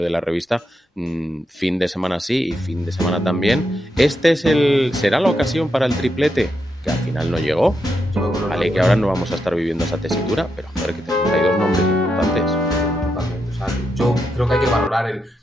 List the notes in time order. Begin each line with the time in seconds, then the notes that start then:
0.57 closed hi-hat
1.06 closed hi-hat
1.54 closed hi-hat
2.02 closed hi-hat
2.51 F#2, brush sweep, kick, snare
2.99 G#2 F#3 E4 G#4, kick, snare, hi-hat pedal
3.48 A2, brush sweep, kick, snare
3.96 C#3, kick, snare, hi-hat pedal
4.45 B2 A3 D4 F#4, brush sweep, kick, snare
4.93 A2, kick, snare, hi-hat pedal
5.25 A#3 D4 G#4 C5, snare
5.41 A#2, brush sweep, kick, snare
5.89 F2, kick, snare, hi-hat pedal
6.23 snare
6.38 C#2, brush sweep, kick, snare
6.87 B1, kick, snare, hi-hat pedal
7.20 snare
7.35 A1, brush sweep, kick, snare
7.68 kick
7.84 F#1, kick, snare, hi-hat pedal
8.16 G#3 D4 F#4 B4
8.32 G#1, brush sweep, kick, snare
8.81 B1, kick, snare, hi-hat pedal
9.14 snare
9.30 C#2, brush sweep, kick, snare
9.79 G#1, kick, snare, hi-hat pedal
10.10 F#3 A3 E4 G#4, snare
10.27 C#2, brush sweep, kick, snare
10.75 E2, kick, snare, hi-hat pedal
11.08 G#4 C5, snare
11.24 A2 F#3 A3 E4 G#4 A4 C#5, brush sweep, kick, snare
11.58 F#4 A4
11.73 F#2 C#4 F#4, kick, snare, hi-hat pedal
12.06 A3 C#4
12.21 E2 E3 A3 B3 D4 G4, brush sweep, kick, snare
12.70 D2, kick, snare, hi-hat pedal
13.02 muted upright bass stroke, kick
13.19 A#1, brush sweep, kick, snare
13.67 C2, kick, snare, hi-hat pedal
13.99 D3 A3 C#4 F#4, snare
14.15 D2, brush sweep, kick, snare
14.49 G#4 B4
14.65 C#2 D4 G#4, kick, snare, hi-hat pedal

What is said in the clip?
de la revista mm, fin de semana sí y fin de semana también. Este es el será la ocasión para el triplete que al final no llegó. vale que ahora no vamos a estar viviendo esa tesitura, pero joder que tenemos ahí dos nombres importantes. Sí, totalmente. O sea, yo creo que hay que valorar el,